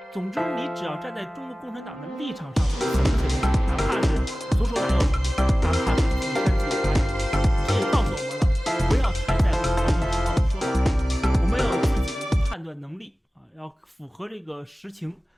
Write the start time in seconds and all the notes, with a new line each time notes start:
Already playing: G3 G4 A#4 C5 D5 F5 C6
0.02 closed hi-hat
0.12 closed hi-hat
0.37 F3 F4 A4 C5 E5
0.50 closed hi-hat
1.59 swell
2.56 C2 C5 C6, kick, closed hi-hat, crash, downlifter, shaker
2.70 closed hi-hat, shaker
2.81 C3 C4 E4 G4 A#4, open hi-hat
2.94 C2, closed hi-hat, shaker
3.05 kick, snare, closed hi-hat, shaker
3.19 closed hi-hat, shaker
3.30 open hi-hat
3.43 C2 C3 C4 E4 G4 A4, closed hi-hat, high woodblock, shaker
3.54 kick, closed hi-hat, shaker
3.68 C2, shaker
3.78 G1 C3 C4 E4 G4 A#4, open hi-hat, high woodblock
3.92 C3 C4 E4 G4 A#4, closed hi-hat, shaker
4.03 kick, snare, closed hi-hat, shaker
4.16 C2, closed hi-hat, shaker
4.27 open hi-hat
4.41 closed hi-hat, shaker
4.52 C2, kick, closed hi-hat, shaker
4.65 closed hi-hat, shaker
4.76 C3 C4 E4 G4 D5, open hi-hat
4.89 C2, closed hi-hat, shaker
5.00 kick, snare, closed hi-hat, shaker
5.14 closed hi-hat, high woodblock, shaker
5.25 open hi-hat
5.38 C2 C3 C4 E4 G4 D5, closed hi-hat, high woodblock, shaker
5.49 kick, closed hi-hat, shaker
5.62 E2 C3 C4 E4 G4 A#4, open hi-hat, shaker
5.73 open hi-hat, high woodblock
5.87 A#1 C3 C4 E4 G4 A#4, closed hi-hat, shaker
5.98 kick, snare, closed hi-hat, shaker
6.11 C2, closed hi-hat, shaker
6.22 open hi-hat
6.36 G3 D4 F4 G4 A#4, closed hi-hat, shaker
6.47 G1, kick, closed hi-hat, shaker
6.60 closed hi-hat, shaker
6.71 G3 D4 F4 G4 A#4, open hi-hat
6.84 G1, closed hi-hat, shaker
6.95 kick, snare, closed hi-hat, shaker
7.09 closed hi-hat, shaker
7.20 open hi-hat
7.33 G1 G3 D4 F4 G4 A4, closed hi-hat, high woodblock, shaker
7.44 kick, closed hi-hat, shaker
7.58 G1, shaker
7.68 G2 G3 D4 F4 G4 A#4, open hi-hat, high woodblock
7.82 G3 D4 F4 G4 A#4, closed hi-hat, shaker
7.93 kick, snare, closed hi-hat, shaker
8.06 G1, closed hi-hat, shaker
8.17 open hi-hat
8.31 closed hi-hat, shaker
8.42 F1, kick, closed hi-hat, shaker
8.55 closed hi-hat, shaker
8.66 F3 E4 F4 A4 E5, open hi-hat
8.79 F1, closed hi-hat, shaker
8.90 kick, snare, closed hi-hat, shaker
9.04 closed hi-hat, high woodblock, shaker
9.15 open hi-hat
9.28 F1 F3 E4 F4 A4 E5, closed hi-hat, high woodblock, shaker
9.39 F1, kick, closed hi-hat, shaker
9.53 F3 E4 F4 A4 C5, open hi-hat, shaker
9.64 F1, open hi-hat, high woodblock
9.77 F3 E4 F4 A4 C5, closed hi-hat, shaker
9.88 kick, snare, closed hi-hat, shaker
10.02 F1 F3 E4 F4 A4 E5, closed hi-hat, shaker
10.12 open hi-hat
10.26 closed hi-hat, shaker
10.37 C2 D5 D6, kick, closed hi-hat, shaker
10.50 closed hi-hat, shaker
10.61 C3 C4 E4 G4 A#4, open hi-hat
10.75 C2, closed hi-hat, shaker
10.86 kick, snare, closed hi-hat, shaker
10.99 closed hi-hat, shaker
11.10 open hi-hat
11.23 C2 C3 C4 E4 G4 A4, closed hi-hat, high woodblock, shaker
11.34 kick, closed hi-hat, shaker
11.48 C2, shaker
11.59 G1 C3 C4 E4 G4 A#4, open hi-hat, high woodblock
11.72 C3 C4 E4 G4 A#4, closed hi-hat, shaker
11.83 kick, snare, closed hi-hat, shaker
11.97 C2, closed hi-hat, shaker
12.08 open hi-hat
12.21 closed hi-hat, shaker
12.32 C2, kick, closed hi-hat, shaker
12.46 closed hi-hat, shaker